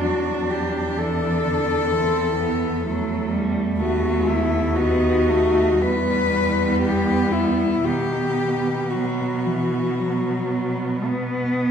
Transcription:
0.00 3.76 E2 soft
0.00 0.97 F#3 soft
0.00 1.92 D4 soft
0.00 0.52 F#4 soft
0.50 1.00 G4 medium
0.99 1.46 E3 soft
0.99 3.32 A4 medium
1.44 1.93 D3 soft
1.91 2.85 E3 soft
1.91 2.38 C4 soft
2.38 2.84 B3 soft
2.85 3.33 F#3 soft
2.85 3.82 A3 soft
3.31 3.81 G3 soft
3.79 5.83 D#2 soft
3.79 4.78 A3 soft
3.79 4.77 B3 soft
3.79 4.29 F#4 medium
4.28 4.78 E4 medium
4.75 5.31 B3 soft
4.75 5.82 D#4 soft
4.75 5.84 F#4 medium
5.29 5.82 A3 medium
5.81 7.84 E2 medium
5.81 7.82 G3 soft
5.81 6.30 B3 soft
5.81 6.81 B4 medium
6.31 7.82 B3 medium
6.82 7.33 G4 medium
7.32 7.87 E4 medium
7.85 11.71 B2 soft
7.85 8.78 D#3 soft
7.85 11.71 B3 soft
7.85 8.92 G4 medium
8.91 9.46 F#3 soft
8.91 11.06 F#4 soft
9.45 10.01 E3 soft
9.99 11.08 F#3 soft
11.06 11.71 B3 medium

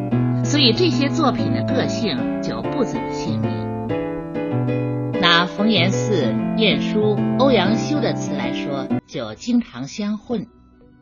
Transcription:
0.11 0.71 B2 medium
0.11 0.30 G#3 medium
0.11 0.30 B3 medium
0.11 0.31 E4 medium
0.43 0.85 G#3 medium
0.43 0.85 B3 medium
0.43 0.86 E4 medium
0.75 1.35 B2 medium
0.92 1.33 G#3 medium
0.92 1.33 B3 medium
0.92 1.33 E4 medium
1.37 1.97 A2 medium
1.37 1.56 G3 medium
1.37 1.56 C#4 medium
1.37 1.57 E4 medium
1.68 1.98 G3 medium
1.68 1.98 C#4 medium
1.68 1.99 E4 medium
2.01 2.60 E3 medium
2.17 2.59 G3 medium
2.17 2.59 C#4 medium
2.17 2.59 E4 medium
2.63 3.23 D3 medium
2.63 2.90 C4 medium
2.63 2.90 F4 medium
2.63 2.90 A4 medium
2.94 3.24 C4 medium
2.94 3.24 F4 medium
2.94 3.24 A4 medium
3.26 3.85 A2 medium
3.43 3.84 C4 medium
3.43 3.84 F4 medium
3.43 3.84 A4 medium
3.89 4.48 E3 medium
3.89 4.18 D4 medium
3.89 4.18 G#4 medium
3.89 4.18 B4 medium
4.34 4.61 D4 medium
4.34 4.61 G#4 soft
4.34 4.62 B4 medium
4.51 5.10 B2 medium
4.67 5.09 D4 medium
4.67 5.09 G#4 medium
4.67 5.09 B4 medium
5.13 5.73 E3 medium
5.13 5.43 D4 medium
5.13 5.43 G#4 medium
5.13 5.43 B4 medium
5.58 5.85 D4 medium
5.58 5.86 G#4 medium
5.58 5.86 B4 medium
5.76 6.35 B2 medium
5.92 6.18 D4 medium
5.92 6.18 G#4 medium
5.92 6.18 B4 medium
6.21 6.68 A3 medium
6.21 6.69 C4 medium
6.21 6.69 E4 medium
6.39 6.98 F3 medium
6.69 6.99 A3 medium
6.69 6.99 C4 medium
6.69 6.99 E4 medium
7.02 7.61 C3 medium
7.17 7.59 A3 medium
7.17 7.59 C4 medium
7.17 7.59 E4 medium
7.64 8.24 C3 medium
7.64 7.82 G3 medium
7.64 7.83 D4 medium
7.64 7.83 E4 medium
7.95 8.26 G3 soft
7.95 8.37 D4 medium
7.95 8.37 E4 medium
8.27 8.42 G3 medium
8.43 8.84 G3 medium
8.43 8.84 D4 medium
8.43 8.85 E4 medium
8.90 8.99 B2 medium
8.90 8.99 B3 medium
8.90 8.99 D4 medium
8.90 8.99 F4 medium

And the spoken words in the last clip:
所以这些作品的个性就不怎么鲜明。拿冯延巳、晏殊、欧阳修的词来说，就经常相混。